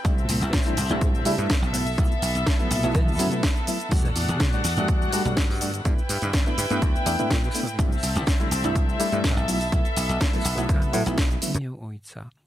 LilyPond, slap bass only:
\new Staff \with { instrumentName = "Slap bass" } { \clef bass \time 4/4 \key b \phrygian \tempo 4 = 124 c,16 r16 c,16 c,16 r8 c,16 c,8. r16 g,16 r16 b,,8. | b,,16 r16 b,,16 b,,16 r8 b,,16 b,,8. fis,16 r4 r16 | e,16 r16 e,16 e,16 r8 e,16 e,8. r16 b,,16 r16 g,8. | g,16 r16 g,16 g,16 r8 g,16 g,16 d,16 r16 e,16 r4 r16 |
c,16 r16 c,16 c,16 r8 c,16 c,8. r16 g,16 r16 b,,8. | b,,16 r16 b,,16 b,,16 r8 b,,16 b,,16 fis,16 r16 a,16 b,,8. r16 fis,16 | }